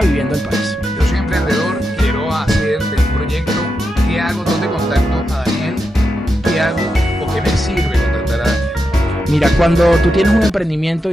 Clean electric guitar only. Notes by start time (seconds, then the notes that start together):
0.00 C#3 G#3 B3 F4
0.32 muted clean electric guitar stroke
0.50 muted clean electric guitar stroke
0.81 muted clean electric guitar stroke
0.99 C#3 G#3 B3 F4
1.32 muted clean electric guitar stroke
1.48 C#3 G#3 B3 F4
1.81 muted clean electric guitar stroke
1.98 C#3 G#3 B3 F4
2.30 muted clean electric guitar stroke
2.48 muted clean electric guitar stroke
2.79 muted clean electric guitar stroke
2.96 C#3 G#3 B3 F4
3.28 muted clean electric guitar stroke
3.46 C#3 G#3 B3 F4
3.78 muted clean electric guitar stroke
3.95 C#3 G#3 B3 F4
4.28 muted clean electric guitar stroke
4.45 muted clean electric guitar stroke
4.77 muted clean electric guitar stroke
4.96 C#3 G#3 B3 F4
5.28 muted clean electric guitar stroke
5.46 C#3 G#3 B3 F4
5.78 muted clean electric guitar stroke
5.95 C#3 G#3 B3 F4
6.27 muted clean electric guitar stroke
6.45 muted clean electric guitar stroke
6.77 muted clean electric guitar stroke
6.94 F#3 C#4 E4 A#4
7.26 muted clean electric guitar stroke
7.43 F#3 C#4 E4 A#4
7.76 muted clean electric guitar stroke
7.93 F#3 C#4 E4 A#4
8.26 muted clean electric guitar stroke
8.43 muted clean electric guitar stroke
8.75 muted clean electric guitar stroke
8.93 F#3 C#4 E4 A#4
9.25 muted clean electric guitar stroke
9.42 F#3 C#4 E4 A#4
9.74 muted clean electric guitar stroke
9.92 F#3 C#4 E4 A#4
10.24 muted clean electric guitar stroke
10.41 muted clean electric guitar stroke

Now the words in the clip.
viviendo el país. Yo soy emprendedor, quiero hacer, tengo un proyecto. ¿Qué hago? ¿Dónde contacto a Daniel? ¿Qué hago o qué me sirve contactar a Daniel? Mira, cuando tú tienes un emprendimiento